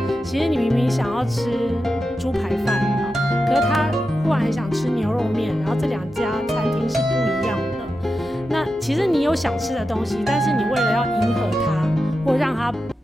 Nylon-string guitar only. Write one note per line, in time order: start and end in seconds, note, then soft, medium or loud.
0.08 0.21 C4 soft
0.08 0.21 E4 soft
0.08 0.21 G4 medium
0.24 0.55 F2 medium
0.39 0.54 C4 soft
0.39 0.54 F4 soft
0.39 0.55 G#4 medium
0.55 0.81 C4 soft
0.55 0.81 F4 soft
0.55 0.81 G#4 medium
0.70 1.02 C3 medium
0.87 1.03 C4 medium
0.87 1.03 F4 medium
0.87 1.03 G#4 medium
1.04 1.17 C4 soft
1.04 1.17 F4 soft
1.04 1.17 G#4 medium
1.21 1.51 A#2 medium
1.37 1.51 C4 soft
1.37 1.52 C#4 soft
1.37 1.52 A#4 soft
1.52 1.78 C4 soft
1.52 1.78 C#4 soft
1.52 1.78 A#4 soft
1.69 2.00 F2 medium
1.85 2.00 C4 soft
1.85 2.00 C#4 soft
1.85 2.00 A#4 medium
1.85 1.99 F5 medium
2.01 2.13 C4 soft
2.01 2.13 C#4 soft
2.01 2.14 A#4 soft
2.01 2.16 C5 soft
2.17 2.48 F2 medium
2.33 2.49 G#3 soft
2.33 2.49 F4 soft
2.33 2.50 G4 medium
2.50 2.76 G#3 soft
2.50 2.76 F4 soft
2.50 2.76 G4 soft
2.65 2.97 C3 medium
2.81 3.08 G3 medium
2.81 2.96 G#3 medium
2.81 2.96 F4 soft
2.97 3.10 G#3 soft
2.97 3.10 F4 soft
2.97 3.11 G4 soft
3.14 3.45 C#3 medium
3.30 3.46 A#3 soft
3.30 3.46 C#4 soft
3.30 3.47 F4 soft
3.47 3.72 A#3 soft
3.47 3.72 C#4 soft
3.47 3.72 F4 soft
3.62 3.93 G#2 medium
3.76 3.91 A#3 medium
3.76 3.91 C#4 medium
3.76 3.92 F4 medium
3.92 4.05 A#3 soft
3.92 4.05 C#4 soft
3.92 4.05 F4 soft
4.08 4.39 D#3 medium
4.24 4.39 G#3 soft
4.24 4.40 C4 soft
4.24 4.40 D#4 soft
4.40 4.53 G#3 medium
4.40 4.53 C4 soft
4.40 4.54 D#4 medium
4.57 4.87 D#3 medium
4.71 4.85 D#4 soft
4.71 4.86 F4 medium
4.71 4.87 G4 medium
4.87 4.99 D#4 soft
4.87 5.00 F4 soft
4.87 5.00 G4 soft
5.03 5.33 G#2 medium
5.18 5.33 C4 soft
5.18 5.33 D#4 soft
5.18 5.34 G#4 soft
5.34 5.60 C4 soft
5.34 5.60 D#4 soft
5.34 5.61 G#4 soft
5.50 5.82 D#3 medium
5.66 5.81 C4 soft
5.66 5.81 D#4 soft
5.66 5.82 G#4 medium
5.83 5.96 C4 soft
5.83 5.96 D#4 soft
5.83 5.96 G#4 soft
5.99 6.30 G#2 soft
6.17 6.31 A#3 soft
6.17 6.31 C4 soft
6.17 6.32 G#4 soft
6.32 6.57 A#3 soft
6.32 6.58 C4 soft
6.32 6.58 G#4 soft
6.49 6.79 D#3 medium
6.64 6.78 A#3 soft
6.64 6.78 C4 soft
6.64 6.79 G#4 medium
6.79 6.92 A#3 soft
6.79 6.92 C4 soft
6.79 6.93 G#4 soft
6.95 7.26 C3 medium
7.10 7.25 C4 soft
7.10 7.26 E4 soft
7.10 7.26 G4 soft
7.26 7.51 C4 soft
7.26 7.52 E4 soft
7.26 7.52 G4 soft
7.41 7.72 G2 medium
7.56 7.71 C4 soft
7.56 7.71 E4 soft
7.56 7.72 G4 medium
7.72 7.85 C4 soft
7.72 7.85 E4 soft
7.72 7.86 G4 soft
7.88 8.19 F2 medium
8.03 8.17 C4 soft
8.03 8.18 F4 soft
8.03 8.18 G#4 medium
8.19 8.44 C4 soft
8.19 8.45 F4 soft
8.19 8.45 G#4 medium
8.34 8.65 C3 medium
8.50 8.64 C4 medium
8.50 8.64 F4 soft
8.50 8.65 G#4 medium
8.65 8.78 C4 soft
8.65 8.79 F4 soft
8.65 8.79 G#4 soft
8.82 9.13 A#2 medium
8.97 9.12 C4 soft
8.97 9.13 C#4 soft
8.97 9.13 A#4 soft
9.13 9.39 C4 soft
9.13 9.39 C#4 soft
9.13 9.40 A#4 soft
9.29 9.60 F2 medium
9.45 9.59 C4 soft
9.45 9.60 C#4 soft
9.45 9.60 A#4 medium
9.45 9.75 F5 medium
9.61 9.74 C4 soft
9.61 9.74 C#4 soft
9.61 9.74 A#4 soft
9.78 10.09 F2 medium
9.95 10.09 G#3 soft
9.95 10.09 F4 soft
9.95 10.10 G4 soft
10.10 10.35 G#3 soft
10.10 10.35 F4 soft
10.10 10.36 G4 soft
10.27 10.57 C3 medium
10.41 10.67 G3 medium
10.41 10.57 G#3 soft
10.41 10.57 F4 soft
10.58 10.70 G#3 soft
10.58 10.70 F4 soft
10.58 10.71 G4 soft
10.74 11.04 C#3 medium
10.89 11.03 A#3 soft
10.89 11.04 C#4 soft
10.89 11.04 F4 soft
11.04 11.29 A#3 soft
11.04 11.29 C#4 soft
11.04 11.29 F4 soft
11.20 11.50 G#2 medium
11.35 11.50 A#3 soft
11.35 11.50 C#4 soft
11.35 11.50 F4 medium
11.51 11.63 A#3 soft
11.51 11.63 C#4 soft
11.51 11.63 F4 soft
11.66 11.96 D#3 medium
11.82 11.95 G#3 soft
11.82 11.96 C4 soft
11.82 11.96 D#4 soft
11.96 12.09 G#3 soft
11.96 12.09 C4 soft
11.96 12.09 D#4 soft
12.13 12.42 D#3 medium
12.28 12.41 D#4 medium
12.28 12.41 F4 soft
12.28 12.41 G4 soft
12.42 12.55 D#4 soft
12.42 12.55 F4 soft
12.42 12.55 G4 soft
12.57 12.88 G#2 medium
12.73 12.88 C4 soft
12.73 12.89 D#4 soft
12.73 12.90 G#4 soft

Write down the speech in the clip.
其实你明明想要吃猪排饭，哈，可是他忽然很想吃牛肉面，然后这两家餐厅是不一样的。那其实你有想吃的东西，但是你为了要迎合他，或让他